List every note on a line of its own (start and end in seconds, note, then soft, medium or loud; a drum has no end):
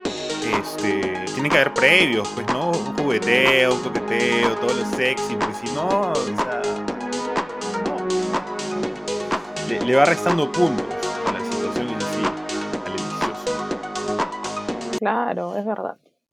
0.05 14.98 G#2 medium
0.05 14.98 D#3 medium
0.05 1.42 D#3 loud
0.05 14.98 G#3 medium
0.05 1.42 D#4 loud
0.05 0.11 G#4 loud
0.05 14.98 G#4 medium
0.05 7.82 A#5 medium
0.05 kick loud
0.05 closed hi-hat medium
0.05 crash loud
0.05 sub drop medium
0.17 0.27 G#4 medium
0.17 closed hi-hat soft
0.30 0.39 G#1 medium
0.30 0.39 A#4 loud
0.30 open hi-hat loud
0.42 0.51 G#1 medium
0.42 0.53 G#4 medium
0.42 open hi-hat medium
0.54 0.60 G#4 medium
0.54 kick loud
0.54 clap loud
0.54 closed hi-hat medium
0.66 0.75 G#4 medium
0.66 closed hi-hat soft
0.78 0.88 G#1 loud
0.78 0.88 G#4 loud
0.78 open hi-hat loud
0.91 1.00 G#1 medium
0.91 1.00 G#4 medium
0.91 closed hi-hat soft
1.03 1.12 G#5 medium
1.03 kick loud
1.03 closed hi-hat medium
1.15 1.26 G#5 loud
1.15 closed hi-hat soft
1.27 1.36 G#1 loud
1.27 1.36 G#4 medium
1.27 open hi-hat loud
1.39 1.48 G#1 medium
1.39 1.45 A#5 medium
1.39 closed hi-hat soft
1.51 1.57 G#4 loud
1.51 kick loud
1.51 clap loud
1.51 closed hi-hat medium
1.64 1.73 G#4 medium
1.64 closed hi-hat soft
1.76 1.85 D#2 loud
1.76 1.85 A#4 loud
1.76 open hi-hat loud
1.88 1.97 G#1 medium
1.88 1.99 G#4 medium
1.88 closed hi-hat soft
2.00 2.06 G#4 medium
2.00 kick loud
2.00 closed hi-hat medium
2.12 2.22 G#4 medium
2.12 closed hi-hat soft
2.24 2.34 G#1 loud
2.24 2.34 G#4 loud
2.24 open hi-hat loud
2.37 2.46 G#2 medium
2.37 2.46 G#4 medium
2.37 closed hi-hat soft
2.49 2.58 G#5 medium
2.49 kick loud
2.49 clap loud
2.49 closed hi-hat medium
2.61 2.73 G#5 loud
2.61 closed hi-hat soft
2.73 2.83 G#1 medium
2.73 2.83 G#4 medium
2.73 open hi-hat loud
2.86 2.95 G#1 medium
2.86 2.91 A#5 medium
2.86 closed hi-hat soft
2.98 3.86 F#3 loud
2.98 3.86 F#4 loud
2.98 3.03 G#4 loud
2.98 kick loud
2.98 closed hi-hat medium
3.10 3.19 G#4 medium
3.10 closed hi-hat soft
3.22 3.31 G#1 medium
3.22 3.31 A#4 medium
3.22 open hi-hat loud
3.35 3.44 G#1 medium
3.35 3.45 G#4 medium
3.35 closed hi-hat soft
3.47 3.52 G#4 medium
3.47 kick loud
3.47 clap loud
3.47 closed hi-hat medium
3.59 3.68 G#4 medium
3.59 closed hi-hat soft
3.71 3.80 G#1 medium
3.71 3.80 G#4 loud
3.71 open hi-hat loud
3.83 3.92 G#1 medium
3.83 3.92 G#4 medium
3.83 closed hi-hat soft
3.95 5.32 G#3 loud
3.95 5.32 G#4 loud
3.95 4.05 G#5 medium
3.95 kick loud
3.95 closed hi-hat medium
4.08 4.19 G#5 loud
4.08 closed hi-hat soft
4.20 4.29 G#1 medium
4.20 4.29 G#4 medium
4.20 open hi-hat loud
4.32 4.41 G#1 medium
4.32 4.38 A#5 medium
4.32 open hi-hat medium
4.44 4.50 G#4 loud
4.44 kick loud
4.44 clap loud
4.44 closed hi-hat medium
4.57 4.66 G#4 medium
4.57 closed hi-hat soft
4.68 4.78 G#1 loud
4.68 4.78 A#4 loud
4.68 open hi-hat loud
4.81 4.90 G#1 medium
4.81 4.92 G#4 medium
4.81 closed hi-hat soft
4.93 4.99 G#4 medium
4.93 kick loud
4.93 closed hi-hat medium
5.05 5.14 G#4 medium
5.05 closed hi-hat soft
5.17 5.27 G#1 medium
5.17 5.27 G#4 loud
5.17 open hi-hat loud
5.30 5.39 G#1 medium
5.30 5.39 G#4 medium
5.30 closed hi-hat soft
5.42 5.51 G#5 medium
5.42 kick loud
5.42 clap loud
5.42 closed hi-hat medium
5.54 5.66 G#5 loud
5.54 closed hi-hat soft
5.66 5.75 D#2 medium
5.66 5.75 G#4 medium
5.66 open hi-hat loud
5.78 5.87 G#1 medium
5.78 5.84 A#5 medium
5.90 5.96 G#4 loud
5.90 kick loud
5.90 closed hi-hat medium
6.03 6.12 G#4 medium
6.03 closed hi-hat soft
6.15 6.24 G#1 loud
6.15 6.24 A#4 loud
6.15 open hi-hat loud
6.27 6.36 G#2 medium
6.27 6.38 G#4 medium
6.27 closed hi-hat soft
6.39 6.45 G#4 medium
6.39 kick loud
6.39 clap loud
6.39 closed hi-hat medium
6.52 6.61 G#4 medium
6.52 closed hi-hat soft
6.64 6.73 G#1 loud
6.64 6.73 G#4 loud
6.64 open hi-hat loud
6.76 6.85 G#1 medium
6.76 6.85 G#4 medium
6.76 closed hi-hat soft
6.88 7.76 B3 loud
6.88 7.76 B4 loud
6.88 6.97 G#5 medium
6.88 kick loud
6.88 closed hi-hat medium
7.00 7.12 G#5 loud
7.00 closed hi-hat soft
7.13 7.22 G#1 loud
7.13 7.18 G#4 medium
7.13 open hi-hat loud
7.25 7.34 G#1 medium
7.25 7.34 A#4 medium
7.25 closed hi-hat soft
7.37 7.46 A#5 medium
7.37 kick loud
7.37 clap loud
7.37 closed hi-hat medium
7.49 7.58 A#4 medium
7.49 closed hi-hat soft
7.61 7.70 F#1 medium
7.61 7.71 G#4 medium
7.61 open hi-hat loud
7.74 7.83 F#1 medium
7.74 7.83 A#4 loud
7.74 closed hi-hat soft
7.86 9.22 F#3 loud
7.86 9.22 F#4 loud
7.86 7.91 F#4 medium
7.86 14.98 D#5 medium
7.86 kick loud
7.86 closed hi-hat medium
7.98 8.07 F#5 medium
7.98 closed hi-hat soft
8.10 8.19 G#1 medium
8.10 8.19 F#4 loud
8.10 open hi-hat loud
8.10 ride medium
8.22 8.31 G#1 medium
8.22 8.32 F#4 medium
8.22 open hi-hat medium
8.34 8.44 B5 medium
8.34 kick loud
8.34 clap loud
8.34 closed hi-hat medium
8.47 8.58 B5 loud
8.47 closed hi-hat soft
8.59 8.68 G#1 medium
8.59 8.68 F#4 medium
8.59 open hi-hat loud
8.59 ride medium
8.71 8.80 G#1 medium
8.71 8.77 D#6 medium
8.71 closed hi-hat soft
8.83 8.89 F#4 loud
8.83 kick loud
8.83 closed hi-hat medium
8.96 9.05 F#4 medium
8.96 closed hi-hat soft
9.08 9.17 G#1 medium
9.08 9.17 B4 loud
9.08 open hi-hat loud
9.08 ride medium
9.20 9.29 G#1 medium
9.20 9.31 F#4 medium
9.20 closed hi-hat soft
9.32 9.38 F#4 medium
9.32 kick loud
9.32 clap loud
9.32 closed hi-hat medium
9.44 9.53 F#5 medium
9.44 closed hi-hat soft
9.56 9.66 D#2 medium
9.56 9.66 F#4 loud
9.56 open hi-hat loud
9.56 ride medium
9.69 9.78 G#1 medium
9.69 9.78 F#4 medium
9.69 closed hi-hat soft
9.81 9.90 B5 medium
9.81 kick loud
9.81 closed hi-hat medium
9.93 10.05 B5 loud
9.93 closed hi-hat soft
10.05 10.14 G#1 loud
10.05 10.14 F#4 medium
10.05 open hi-hat loud
10.05 ride medium
10.17 10.26 G#2 medium
10.17 10.23 D#6 medium
10.17 closed hi-hat soft
10.30 10.35 F#4 loud
10.30 kick loud
10.30 clap loud
10.30 closed hi-hat medium
10.42 10.51 F#4 medium
10.42 closed hi-hat soft
10.54 10.63 G#1 medium
10.54 10.63 B4 medium
10.54 open hi-hat loud
10.54 ride medium
10.66 10.75 G#1 medium
10.66 10.77 F#4 medium
10.66 closed hi-hat soft
10.78 11.66 A#3 loud
10.78 10.84 F#4 medium
10.78 11.66 A#4 loud
10.78 kick loud
10.78 closed hi-hat medium
10.91 11.00 F#5 medium
10.91 closed hi-hat soft
11.03 11.12 G#1 loud
11.03 11.12 F#4 loud
11.03 open hi-hat loud
11.03 ride medium
11.15 11.24 G#1 medium
11.15 11.24 F#4 medium
11.27 11.36 B5 medium
11.27 kick loud
11.27 clap loud
11.27 closed hi-hat medium
11.39 11.51 B5 loud
11.39 closed hi-hat soft
11.51 11.61 G#1 medium
11.51 11.61 F#4 medium
11.51 open hi-hat loud
11.51 ride medium
11.64 11.73 G#1 medium
11.64 11.69 D#6 medium
11.64 closed hi-hat soft
11.76 13.13 D#3 loud
11.76 13.13 D#4 loud
11.76 11.81 F#4 loud
11.76 kick loud
11.76 closed hi-hat medium
11.88 11.97 F#4 medium
11.88 closed hi-hat soft
12.00 12.09 G#1 loud
12.00 12.10 B4 medium
12.00 open hi-hat loud
12.00 ride medium
12.13 12.22 G#1 medium
12.13 12.23 F#4 medium
12.13 open hi-hat medium
12.25 12.30 F#4 medium
12.25 kick loud
12.25 clap loud
12.25 closed hi-hat medium
12.37 12.46 F#5 medium
12.37 closed hi-hat soft
12.49 12.58 G#1 loud
12.49 12.58 F#4 medium
12.49 open hi-hat loud
12.49 ride medium
12.61 12.70 G#1 medium
12.61 12.70 F#4 medium
12.61 closed hi-hat soft
12.73 12.83 B5 medium
12.73 kick loud
12.73 closed hi-hat medium
12.86 12.97 B5 loud
12.86 closed hi-hat soft
12.98 13.07 G#1 loud
12.98 13.07 F#4 medium
12.98 open hi-hat loud
12.98 ride medium
13.10 13.19 G#1 medium
13.10 13.16 D#6 medium
13.10 closed hi-hat soft
13.22 13.28 F#4 loud
13.22 kick loud
13.22 clap loud
13.22 closed hi-hat medium
13.34 13.44 F#4 medium
13.34 closed hi-hat soft
13.47 13.56 D#2 medium
13.47 13.56 B4 loud
13.47 open hi-hat medium
13.47 ride medium
13.59 13.68 G#1 medium
13.59 13.70 F#4 medium
13.59 closed hi-hat soft
13.71 13.77 F#4 medium
13.71 kick loud
13.71 closed hi-hat medium
13.83 13.92 F#5 medium
13.83 closed hi-hat soft
13.95 14.05 G#1 medium
13.95 14.05 F#4 medium
13.95 open hi-hat loud
13.95 ride medium
14.08 14.17 G#2 medium
14.08 14.17 F#4 medium
14.08 open hi-hat medium
14.20 14.29 B5 medium
14.20 kick loud
14.20 clap loud
14.20 closed hi-hat medium
14.32 14.44 B5 loud
14.32 closed hi-hat soft
14.44 14.53 G#1 loud
14.44 14.53 F#4 medium
14.44 clap soft
14.44 open hi-hat loud
14.44 ride medium
14.56 14.65 G#1 medium
14.56 14.62 D#6 medium
14.56 closed hi-hat soft
14.68 14.98 A#2 loud
14.68 14.98 A#3 loud
14.68 14.74 F#4 loud
14.68 kick loud
14.68 closed hi-hat medium
14.81 14.90 F#4 medium
14.81 open hi-hat medium
14.93 14.98 G#1 loud
14.93 14.98 F#4 loud
14.93 open hi-hat loud
14.93 ride medium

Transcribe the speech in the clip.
este, tiene que haber previos, pues, ¿no? Un jugueteo, un coqueteo, todo lo sexy, porque si no, o sea, no, pues, ¿no? Le, le, va restando puntos a la situación en sí, al delicioso. Claro, es verdad.